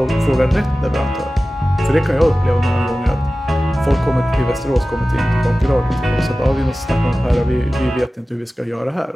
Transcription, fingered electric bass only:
0.09 A1
0.33 B1
0.51 C#2
1.62 F#1
1.78 G#1
2.22 F#1
3.07 C#2
3.48 D#2
3.72 C#2
3.91 B1
5.00 B1
5.19 A1
5.61 B1
6.04 G#1
6.46 C#2
6.89 A1
7.13 B1
7.30 C#2

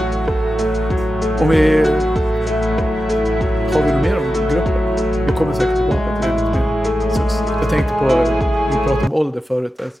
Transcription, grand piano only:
Already playing: F#3 A3 F#4 A4
0.28 A4
0.59 A3
0.91 F#3
1.22 A3
1.54 F#3
1.84 F#4
2.16 A4
2.47 A3
2.78 F#3
3.10 A3
3.41 F#3
3.72 F#4
4.04 A4
4.35 A3
4.66 F#3
4.97 A3
5.29 F#3
5.60 F#4
5.91 G#3
6.22 E4
6.54 G#4
6.85 A3
7.17 G#3
7.47 A3
7.79 G#3
8.09 E4
8.41 G#4
8.72 A3
9.03 G#3

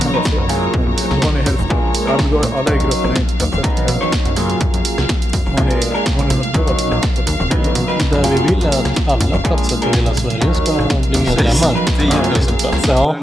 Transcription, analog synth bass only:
0.01 B2
0.38 F#2
0.74 F#2
0.87 F#2
1.11 C#2
1.46 F#2
1.59 F#1
2.43 A#2
2.67 D#2
2.80 D#2
3.04 A#1
3.40 D#2
3.53 D#1
3.88 B2
4.25 F#2
4.61 F#2
4.74 F#2
4.98 C#2
5.33 F#2
5.46 F#1
6.30 A#1
6.54 D#2
6.67 D#2
6.91 A#1
7.27 D#2
7.40 D#1
7.75 B2
8.12 F#2
8.48 F#2
8.61 F#2
8.85 C#2
9.20 F#2
9.34 F#1
10.17 A#1
10.41 D#2
10.55 D#2
10.79 A#1
11.14 D#2
11.27 D#1
11.63 B2
12.00 F#2
12.35 F#2
12.48 F#2
12.72 C#2

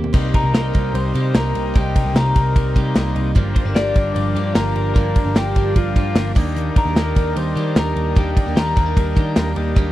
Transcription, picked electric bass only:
0.14 C2
0.44 C2
0.54 C2
0.75 C2
0.94 C2
1.15 C3
1.35 C2
1.55 C2
1.75 C2
2.05 C2
2.15 C2
2.36 C2
2.56 C2
2.76 C3
2.96 C2
3.15 C2
3.36 G1
3.65 G1
3.75 G1
3.96 G1
4.16 G1
4.35 G2
4.56 G1
4.76 G1
4.96 G1
5.26 G1
5.36 G1
5.56 G1
5.76 G1
5.96 G2
6.16 G1
6.36 D#2
6.86 D#2
6.96 D#2
7.16 D#2
7.36 D#2
7.56 D#3
7.76 D#2
7.96 D#2
8.17 D#2
8.47 D#2
8.56 D#2
8.77 D#2
8.97 D#2
9.17 D#3
9.36 D#2
9.56 D#2
9.76 D#2

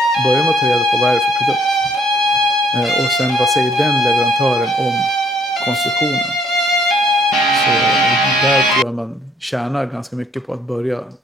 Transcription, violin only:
Already playing: A#5
0.14 G#5
1.50 G5
1.95 G#5
2.84 F5
3.31 G#5
3.75 G#5
4.66 G5
5.57 F5
6.46 F5
6.91 G#5
7.33 G5
8.24 G#5
8.70 C6

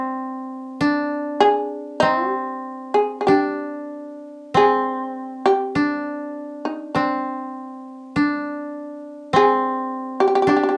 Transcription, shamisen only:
1.40 G#4
2.00 D#4
2.30 G4
2.94 G#4
3.21 G#4
3.27 G4
4.57 G#4
5.46 G4
6.65 D#4
6.95 D4
9.36 G#4
10.20 G4
10.28 G4
10.35 G4
10.42 G4
10.49 G4
10.57 G4
10.63 G4
10.69 G4

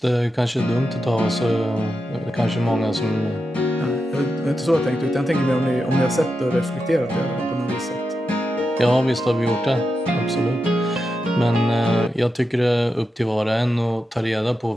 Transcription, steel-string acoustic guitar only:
0.58 A#2 F3 G#3 C#4 F4
1.17 A#2 F3 G#3 C#4 F4
1.47 G#3 C#4 F4
1.76 F3 G#3 C#4 F4
2.36 A#2 F3 G#3 C#4 F4
2.65 A#3 C#4 F#4
2.94 D#3 A#3 C#4 F#4
3.54 D#3 A#3 C#4 F#4
3.84 A#3 C#4 F#4
4.13 D#3 A#3 C#4 F#4
4.73 D#3 A#3 C#4 F#4
5.03 A#3 C#4 F#4
5.33 A#2 F3 G#3 C#4 F4
5.91 A#2 F3 G#3 C#4 F4
6.21 G#3 C#4 F4
6.50 F3 G#3 C#4 F4
7.09 A#2 F3 G#3 C#4 F4
7.38 G#3 C#4 F4
7.68 G#3 C4 D#4 A#4
8.28 G#3 C4 D#4 A#4
8.57 C4 D#4 A#4
8.86 G#3 C4 D#4 A#4
9.46 G#3 C4 D#4 A#4
9.75 C4 D#4 A#4
10.05 A#2 F3 G#3 C#4 G#4
10.34 G#3 C#4 G#4
10.63 A#2 F3 G#3 C#4 G#4
11.23 F3 G#3 C#4 G#4
11.53 G#3 C#4 G#4
11.84 A#2 F3 G#3 C#4 G#4

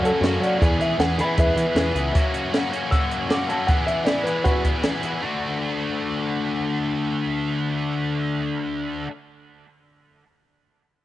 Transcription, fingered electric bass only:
0.03 F#3
0.21 F#2
0.40 F#3
0.61 E2
0.79 E3
0.99 E2
1.18 E3
1.38 E2
1.56 E3
1.75 E2
1.94 C#2

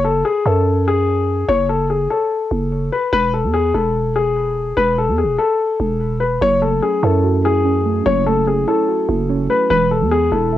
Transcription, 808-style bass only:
Already playing: F#1
0.46 F#2
1.48 F#1
2.51 F#1
3.13 E1
3.44 E2
3.74 E1
4.77 E1
5.08 E2
5.23 E1
5.80 E1
6.41 F#1
7.03 F#2
8.06 F#1
9.09 F#1
9.70 E1
10.01 E2
10.32 E1

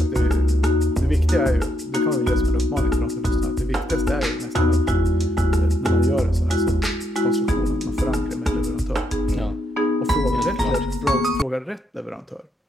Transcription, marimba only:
Already playing: A#3 D#4 F#4
0.16 A#3 D#4 F#4
0.63 A#3 D#4 F#4
1.29 A#3 D#4 F#4
1.94 A#3 D#4 F#4
2.27 B3 D#4 F#4
2.77 B3 D#4 F#4
3.24 B3 D#4 F#4
3.90 B3 D#4 F#4
4.55 B3 D#4 F#4
4.87 G#3 E4 F#4
5.37 G#3 E4 F#4
5.85 G#3 E4 F#4
6.50 G#3 E4 F#4
7.16 G#3 E4 F#4
7.48 B3 D#4 G#4
7.98 B3 D#4 G#4
8.46 B3 D#4 G#4
9.11 B3 D#4 G#4
9.76 B3 D#4 G#4
10.09 A#3 B3 G#4
10.59 A#3 B3 G#4
11.07 A#3 B3 G#4

